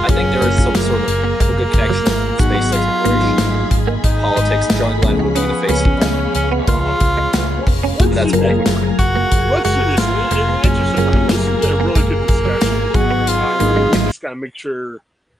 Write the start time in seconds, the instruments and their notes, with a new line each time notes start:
Already playing: tenor saxophone F4, string machine G#4 F5 G#5 A#5
0.09 fingered electric bass F#1, fm electric piano F#3 A#3 F4 G#4, clean electric guitar F#3, tenor saxophone C#4, kick, closed hi-hat
0.25 muted clean electric guitar stroke
0.41 fingered electric bass F#1, fm electric piano F#3 A#3 F4 A#4, clean electric guitar A#3, closed hi-hat
0.58 fm electric piano F#3 A#3 F4 G#4, kick
0.74 fingered electric bass F#1, clean electric guitar F#3, tenor saxophone A#3, snare, closed hi-hat, tambourine
0.91 muted clean electric guitar stroke
1.07 fingered electric bass F#1, closed hi-hat
1.24 clean electric guitar A#3
1.40 fingered electric bass F#1, clean electric guitar G#3, tenor saxophone A#3, kick, closed hi-hat
1.73 fingered electric bass F#1, muted clean electric guitar stroke, kick, closed hi-hat
1.90 clean electric guitar F#3
2.06 fingered electric bass G#1, clean electric guitar A#3, snare, closed hi-hat, tambourine
2.39 fingered electric bass G#1, fm electric piano F#3 B3 D#4 G#4, tenor saxophone F#4, string machine G#4 D#5 G#5 B5, muted clean electric guitar stroke, kick, closed hi-hat
2.55 clean electric guitar B3
2.72 tenor saxophone F4, closed hi-hat
2.88 muted clean electric guitar stroke
3.05 fingered electric bass G#1, fm electric piano F#3 B3 D#4 G#4, clean electric guitar A#3, closed hi-hat
3.21 fm electric piano F#3 B3 D#4 G#4, clean electric guitar G#3
3.38 fingered electric bass G#1, clean electric guitar F#3, snare, closed hi-hat, tambourine
3.55 muted clean electric guitar stroke
3.71 fingered electric bass G#1, kick, closed hi-hat
3.87 clean electric guitar A#3
4.04 fingered electric bass G#1, tenor saxophone D#4, kick, closed hi-hat
4.36 fingered electric bass G#1, clean electric guitar G#3, closed hi-hat
4.70 fingered electric bass G#1, muted clean electric guitar stroke, snare, closed hi-hat, tambourine
5.02 fingered electric bass C#2, fm electric piano E3 B3 C#4 G#4, clean electric guitar A#3, string machine C#5 F5, kick, closed hi-hat
5.09 fm electric piano F3
5.19 clean electric guitar G#3
5.35 tenor saxophone B3, clean electric guitar C#4, closed hi-hat
5.52 muted clean electric guitar stroke
5.68 fingered electric bass C#2, fm electric piano F3 B3 C#4 B4, clean electric guitar A#3, tenor saxophone C#4, closed hi-hat
5.85 fm electric piano F3 B3 C#4 G#4, kick
6.01 fingered electric bass C#2, clean electric guitar G#3, snare, closed hi-hat, tambourine
6.18 muted clean electric guitar stroke
6.35 fingered electric bass C#2, tenor saxophone C#4, closed hi-hat
6.52 clean electric guitar B3
6.67 fingered electric bass C#2, clean electric guitar A#3, tenor saxophone F4, kick, closed hi-hat
7.00 fingered electric bass C#2, muted clean electric guitar stroke, kick, closed hi-hat
7.17 clean electric guitar G#3
7.33 fingered electric bass C#2, clean electric guitar B3, snare, closed hi-hat, tambourine
7.67 fingered electric bass F1, muted clean electric guitar stroke, kick, open hi-hat
7.83 clean electric guitar C#4
7.99 fingered electric bass F#1, fm electric piano F#3 A#3 F4 G#4, string machine G#4 G#5 A#5, kick, closed hi-hat
8.16 muted clean electric guitar stroke
8.33 fingered electric bass F#1, fm electric piano F#3 A#3 F4 A#4, clean electric guitar A#3, closed hi-hat
8.49 fm electric piano F#3 A#3 G#4 F5, clean electric guitar G#3
8.66 fingered electric bass F#1, clean electric guitar F#3, snare, closed hi-hat, tambourine
8.83 muted clean electric guitar stroke
8.99 fingered electric bass F#1, tenor saxophone F#4, kick, closed hi-hat
9.16 clean electric guitar A#3
9.31 fingered electric bass F#1, kick, closed hi-hat
9.64 fingered electric bass F#1, clean electric guitar G#3, tenor saxophone F#4, closed hi-hat
9.97 fingered electric bass G#1, tenor saxophone F4, muted clean electric guitar stroke, snare, closed hi-hat, tambourine
10.31 fingered electric bass F1, clean electric guitar A#3, closed hi-hat
10.48 clean electric guitar G#3
10.63 fingered electric bass F#1, fm electric piano F#3 A#3 F4 G#4, clean electric guitar F#3, tenor saxophone C#4, kick, closed hi-hat
10.81 muted clean electric guitar stroke
10.96 fingered electric bass F#1, fm electric piano F#3 A#3 F4 G#4, clean electric guitar A#3, closed hi-hat
11.13 fm electric piano F#3 A#3 F4 G4, kick
11.21 fm electric piano G#4
11.29 fingered electric bass F#1, clean electric guitar F#3, tenor saxophone A#3, snare, closed hi-hat, tambourine
11.47 muted clean electric guitar stroke
11.62 fingered electric bass F#1, closed hi-hat
11.80 clean electric guitar A#3
11.95 fingered electric bass F#1, clean electric guitar G#3, tenor saxophone A#3, kick, closed hi-hat
12.28 fingered electric bass F#1, muted clean electric guitar stroke, kick, closed hi-hat
12.45 clean electric guitar F#3
12.61 fingered electric bass G#1, clean electric guitar A#3, snare, closed hi-hat, tambourine
12.94 fingered electric bass G#1, fm electric piano F#3 B3 D#4 G#4, tenor saxophone F#4, string machine D#5 B5, muted clean electric guitar stroke, kick, closed hi-hat
13.11 clean electric guitar B3
13.27 tenor saxophone F4, closed hi-hat
13.43 muted clean electric guitar stroke
13.60 fingered electric bass G#1, fm electric piano F#3 B3 D#4 G#4, clean electric guitar A#3, closed hi-hat
13.76 fm electric piano F#3 B3 D#4 G#4, clean electric guitar G#3
13.93 fingered electric bass G#1, clean electric guitar F#3, snare, closed hi-hat, tambourine